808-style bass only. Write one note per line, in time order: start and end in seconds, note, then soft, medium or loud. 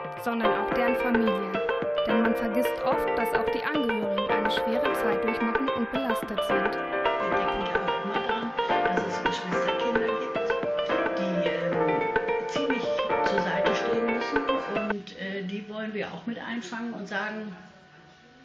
0.72 1.02 C2 loud
1.15 1.23 C2 loud
1.55 1.74 A1 loud
1.82 2.12 A#1 loud
2.25 2.44 C2 medium
2.92 3.22 A#1 loud
3.35 3.44 A#1 loud
3.75 3.94 A1 medium
4.02 4.33 C2 loud
4.45 4.54 A#1 medium
4.57 4.86 A#1 medium
4.85 5.44 C2 loud
5.95 6.15 C2 loud
6.22 6.53 C2 loud
6.65 6.85 A1 medium
7.32 7.63 G1 loud
7.75 7.84 G1 loud
8.15 8.35 F1 medium
8.43 8.73 A1 loud
8.85 8.94 G1 medium
8.97 9.17 G2 medium
9.25 9.36 F2 loud
9.53 9.83 C2 loud
9.95 10.04 C2 loud
10.35 10.55 A1 loud
10.63 10.93 A#1 loud
11.05 11.25 C2 medium
11.73 12.03 A#1 loud
12.16 12.24 A#1 loud
12.56 12.75 A1 medium
12.83 13.13 C2 loud
13.26 13.35 A#1 medium
13.38 13.67 A#1 medium
13.66 14.24 C2 loud
14.76 14.92 C2 medium